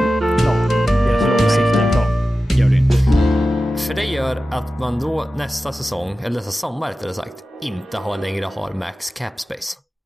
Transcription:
0, 0, Header, 1, 8, 480
1, 0, Start_track
1, 0, Key_signature, -1, "minor"
1, 0, Tempo, 494641
1, 849, Time_signature, 4, 2, 24, 8
1, 1346, Tempo, 559180
1, 2306, Tempo, 643087
1, 7565, End_track
2, 0, Start_track
2, 0, Title_t, "Trumpet"
2, 0, Program_c, 0, 56
2, 0, Note_on_c, 0, 72, 100
2, 184, Note_off_c, 0, 72, 0
2, 211, Note_on_c, 0, 69, 83
2, 649, Note_off_c, 0, 69, 0
2, 671, Note_on_c, 0, 72, 80
2, 832, Note_off_c, 0, 72, 0
2, 851, Note_on_c, 0, 74, 96
2, 2274, Note_off_c, 0, 74, 0
2, 7565, End_track
3, 0, Start_track
3, 0, Title_t, "Grand piano"
3, 0, Program_c, 1, 0
3, 1167, Note_on_c, 1, 55, 51
3, 1174, Note_on_c, 1, 58, 48
3, 1179, Note_on_c, 1, 65, 51
3, 1185, Note_on_c, 1, 69, 59
3, 1328, Note_off_c, 1, 55, 0
3, 1331, Note_off_c, 1, 58, 0
3, 1334, Note_off_c, 1, 65, 0
3, 1336, Note_off_c, 1, 69, 0
3, 1639, Note_on_c, 1, 55, 64
3, 1645, Note_on_c, 1, 58, 59
3, 1652, Note_on_c, 1, 65, 58
3, 1655, Note_on_c, 1, 67, 72
3, 1791, Note_off_c, 1, 55, 0
3, 1794, Note_off_c, 1, 58, 0
3, 1798, Note_off_c, 1, 65, 0
3, 1799, Note_off_c, 1, 67, 0
3, 2726, Note_on_c, 1, 38, 60
3, 2752, Note_on_c, 1, 50, 55
3, 2774, Note_on_c, 1, 53, 51
3, 2794, Note_on_c, 1, 64, 53
3, 2816, Note_on_c, 1, 72, 68
3, 4988, Note_off_c, 1, 38, 0
3, 5014, Note_off_c, 1, 50, 0
3, 5035, Note_off_c, 1, 53, 0
3, 5056, Note_off_c, 1, 64, 0
3, 5078, Note_off_c, 1, 72, 0
3, 7565, End_track
4, 0, Start_track
4, 0, Title_t, "Tenor saxophone"
4, 0, Program_c, 2, 66
4, 0, Note_on_c, 2, 57, 84
4, 175, Note_off_c, 2, 57, 0
4, 197, Note_on_c, 2, 53, 77
4, 641, Note_off_c, 2, 53, 0
4, 673, Note_on_c, 2, 57, 69
4, 825, Note_off_c, 2, 57, 0
4, 831, Note_on_c, 2, 58, 86
4, 2265, Note_off_c, 2, 58, 0
4, 7565, End_track
5, 0, Start_track
5, 0, Title_t, "Upright bass"
5, 0, Program_c, 3, 32
5, 0, Note_on_c, 3, 38, 76
5, 357, Note_off_c, 3, 38, 0
5, 369, Note_on_c, 3, 34, 86
5, 833, Note_off_c, 3, 34, 0
5, 846, Note_on_c, 3, 31, 73
5, 1147, Note_off_c, 3, 31, 0
5, 1347, Note_on_c, 3, 33, 83
5, 1798, Note_off_c, 3, 33, 0
5, 1809, Note_on_c, 3, 34, 70
5, 2290, Note_off_c, 3, 34, 0
5, 2301, Note_on_c, 3, 36, 83
5, 2753, Note_off_c, 3, 36, 0
5, 2765, Note_on_c, 3, 38, 79
5, 4997, Note_off_c, 3, 38, 0
5, 7565, End_track
6, 0, Start_track
6, 0, Title_t, "Cymbal swell"
6, 3080, Note_on_c, 9, 59, 42
6, 6519, Note_off_c, 9, 59, 0
6, 7565, End_track
7, 0, Start_track
7, 0, Title_t, "Muted upright bass strokes"
7, 1170, Note_on_c, 9, 29, 35
7, 1267, Note_off_c, 9, 29, 0
7, 7565, End_track
8, 0, Start_track
8, 0, Title_t, "Drums"
8, 375, Note_on_c, 9, 44, 45
8, 375, Note_on_c, 9, 51, 68
8, 472, Note_off_c, 9, 44, 0
8, 472, Note_off_c, 9, 51, 0
8, 680, Note_on_c, 9, 51, 44
8, 777, Note_off_c, 9, 51, 0
8, 848, Note_on_c, 9, 51, 52
8, 945, Note_off_c, 9, 51, 0
8, 1343, Note_on_c, 9, 44, 55
8, 1343, Note_on_c, 9, 51, 65
8, 1429, Note_off_c, 9, 44, 0
8, 1429, Note_off_c, 9, 51, 0
8, 1644, Note_on_c, 9, 51, 43
8, 1729, Note_off_c, 9, 51, 0
8, 1806, Note_on_c, 9, 51, 55
8, 1892, Note_off_c, 9, 51, 0
8, 2299, Note_on_c, 9, 44, 55
8, 2299, Note_on_c, 9, 51, 60
8, 2375, Note_off_c, 9, 44, 0
8, 2375, Note_off_c, 9, 51, 0
8, 2600, Note_on_c, 9, 38, 50
8, 2675, Note_off_c, 9, 38, 0
8, 2765, Note_on_c, 9, 49, 51
8, 2766, Note_on_c, 9, 36, 52
8, 2840, Note_off_c, 9, 49, 0
8, 2841, Note_off_c, 9, 36, 0
8, 7565, End_track
0, 0, End_of_file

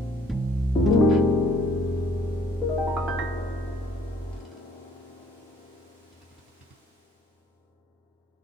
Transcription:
0, 0, Header, 1, 3, 480
1, 0, Start_track
1, 0, Key_signature, -4, "minor"
1, 0, Tempo, 1704545
1, 247, Time_signature, 4, 2, 24, 8
1, 1688, Tempo, 1729107
1, 2365, End_track
2, 0, Start_track
2, 0, Title_t, "Grand piano"
2, 0, Program_c, 0, 0
2, 0, Control_c, 0, 64, 127
2, 0, Note_on_c, 0, 56, 59
2, 0, Note_on_c, 0, 58, 57
2, 0, Note_on_c, 0, 60, 46
2, 0, Note_on_c, 0, 63, 58
2, 0, Note_on_c, 0, 65, 43
2, 0, Note_on_c, 0, 67, 70
2, 0, Note_on_c, 0, 68, 46
2, 213, Note_on_c, 0, 41, 54
2, 226, Note_on_c, 0, 53, 46
2, 237, Note_off_c, 0, 56, 0
2, 241, Note_on_c, 0, 56, 52
2, 245, Note_off_c, 0, 58, 0
2, 246, Note_off_c, 0, 60, 0
2, 248, Note_off_c, 0, 65, 0
2, 249, Note_off_c, 0, 63, 0
2, 250, Note_off_c, 0, 67, 0
2, 250, Note_off_c, 0, 68, 0
2, 251, Control_c, 0, 64, 0
2, 254, Note_on_c, 0, 58, 51
2, 269, Note_on_c, 0, 63, 55
2, 284, Note_on_c, 0, 67, 56
2, 302, Control_c, 0, 64, 127
2, 736, Note_on_c, 0, 70, 39
2, 757, Note_on_c, 0, 75, 34
2, 783, Note_on_c, 0, 79, 36
2, 809, Note_on_c, 0, 82, 33
2, 835, Note_on_c, 0, 87, 31
2, 867, Note_on_c, 0, 91, 32
2, 898, Note_on_c, 0, 94, 30
2, 1203, Note_off_c, 0, 41, 0
2, 1216, Note_off_c, 0, 53, 0
2, 1231, Note_off_c, 0, 56, 0
2, 1244, Note_off_c, 0, 58, 0
2, 1259, Note_off_c, 0, 63, 0
2, 1274, Note_off_c, 0, 67, 0
2, 1715, Note_off_c, 0, 70, 0
2, 1736, Note_off_c, 0, 75, 0
2, 1761, Note_off_c, 0, 79, 0
2, 1786, Note_off_c, 0, 82, 0
2, 1812, Note_off_c, 0, 87, 0
2, 1844, Note_off_c, 0, 91, 0
2, 1874, Note_off_c, 0, 94, 0
2, 2365, End_track
3, 0, Start_track
3, 0, Title_t, "Upright bass"
3, 0, Program_c, 1, 32
3, 0, Note_on_c, 1, 34, 59
3, 74, Note_off_c, 1, 34, 0
3, 83, Note_on_c, 1, 36, 71
3, 234, Note_off_c, 1, 36, 0
3, 242, Note_on_c, 1, 29, 73
3, 1221, Note_off_c, 1, 29, 0
3, 2365, End_track
0, 0, End_of_file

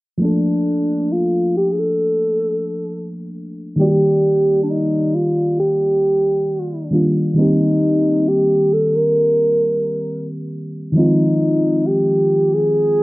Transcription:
0, 0, Header, 1, 3, 480
1, 0, Start_track
1, 0, Key_signature, -2, "major"
1, 0, Tempo, 895522
1, 110, Time_signature, 4, 2, 24, 8
1, 6979, End_track
2, 0, Start_track
2, 0, Title_t, "Alto saxophone"
2, 0, Program_c, 0, 65
2, 120, Note_on_c, 0, 62, 82
2, 602, Note_on_c, 0, 65, 85
2, 610, Note_off_c, 0, 62, 0
2, 836, Note_off_c, 0, 65, 0
2, 842, Note_on_c, 0, 67, 89
2, 920, Note_on_c, 0, 68, 67
2, 928, Note_off_c, 0, 67, 0
2, 963, Note_on_c, 0, 69, 103
2, 971, Note_off_c, 0, 68, 0
2, 1677, Note_off_c, 0, 69, 0
2, 2037, Note_on_c, 0, 67, 106
2, 2455, Note_off_c, 0, 67, 0
2, 2481, Note_on_c, 0, 62, 60
2, 2519, Note_on_c, 0, 63, 83
2, 2527, Note_off_c, 0, 62, 0
2, 2760, Note_on_c, 0, 65, 94
2, 2768, Note_off_c, 0, 63, 0
2, 2995, Note_off_c, 0, 65, 0
2, 2999, Note_on_c, 0, 67, 95
2, 3693, Note_off_c, 0, 67, 0
2, 3957, Note_on_c, 0, 63, 84
2, 4439, Note_on_c, 0, 67, 88
2, 4447, Note_off_c, 0, 63, 0
2, 4679, Note_on_c, 0, 69, 91
2, 4687, Note_off_c, 0, 67, 0
2, 4801, Note_on_c, 0, 70, 112
2, 4809, Note_off_c, 0, 69, 0
2, 5516, Note_off_c, 0, 70, 0
2, 5879, Note_on_c, 0, 63, 84
2, 6359, Note_on_c, 0, 67, 94
2, 6367, Note_off_c, 0, 63, 0
2, 6719, Note_on_c, 0, 68, 109
2, 6727, Note_off_c, 0, 67, 0
2, 6979, Note_off_c, 0, 68, 0
2, 6979, End_track
3, 0, Start_track
3, 0, Title_t, "FM electric piano"
3, 0, Program_c, 1, 5
3, 95, Note_on_c, 1, 53, 64
3, 105, Note_on_c, 1, 57, 55
3, 114, Note_on_c, 1, 58, 54
3, 123, Note_on_c, 1, 62, 57
3, 133, Note_on_c, 1, 69, 67
3, 217, Control_c, 1, 64, 127
3, 2001, Note_off_c, 1, 53, 0
3, 2006, Note_off_c, 1, 57, 0
3, 2011, Note_off_c, 1, 58, 0
3, 2015, Note_off_c, 1, 62, 0
3, 2015, Note_on_c, 1, 51, 64
3, 2020, Note_off_c, 1, 69, 0
3, 2024, Note_on_c, 1, 55, 59
3, 2034, Note_on_c, 1, 58, 60
3, 2038, Control_c, 1, 64, 0
3, 2044, Note_on_c, 1, 74, 58
3, 2053, Note_on_c, 1, 66, 56
3, 2076, Note_off_c, 1, 66, 0
3, 2088, Note_on_c, 1, 67, 68
3, 2144, Control_c, 1, 64, 127
3, 3681, Note_off_c, 1, 51, 0
3, 3686, Note_off_c, 1, 55, 0
3, 3691, Note_off_c, 1, 58, 0
3, 3696, Note_off_c, 1, 74, 0
3, 3703, Note_on_c, 1, 51, 53
3, 3708, Note_on_c, 1, 55, 52
3, 3713, Note_on_c, 1, 58, 50
3, 3717, Note_on_c, 1, 62, 49
3, 3718, Note_off_c, 1, 67, 0
3, 3722, Note_on_c, 1, 65, 60
3, 3928, Note_off_c, 1, 51, 0
3, 3935, Note_on_c, 1, 51, 64
3, 3937, Note_off_c, 1, 55, 0
3, 3944, Note_on_c, 1, 55, 60
3, 3947, Note_off_c, 1, 58, 0
3, 3953, Note_on_c, 1, 58, 58
3, 3954, Note_off_c, 1, 62, 0
3, 3956, Note_off_c, 1, 65, 0
3, 3956, Control_c, 1, 64, 0
3, 3963, Note_on_c, 1, 60, 58
3, 3972, Note_on_c, 1, 67, 69
3, 4053, Control_c, 1, 64, 127
3, 5841, Note_off_c, 1, 51, 0
3, 5846, Note_off_c, 1, 55, 0
3, 5850, Note_off_c, 1, 58, 0
3, 5853, Note_on_c, 1, 51, 62
3, 5855, Note_off_c, 1, 60, 0
3, 5860, Note_off_c, 1, 67, 0
3, 5863, Note_on_c, 1, 53, 58
3, 5872, Note_on_c, 1, 56, 59
3, 5878, Control_c, 1, 64, 0
3, 5882, Note_on_c, 1, 60, 58
3, 5890, Note_on_c, 1, 65, 69
3, 5964, Control_c, 1, 64, 127
3, 6979, Note_off_c, 1, 51, 0
3, 6979, Note_off_c, 1, 53, 0
3, 6979, Note_off_c, 1, 56, 0
3, 6979, Note_off_c, 1, 60, 0
3, 6979, Note_off_c, 1, 65, 0
3, 6979, End_track
0, 0, End_of_file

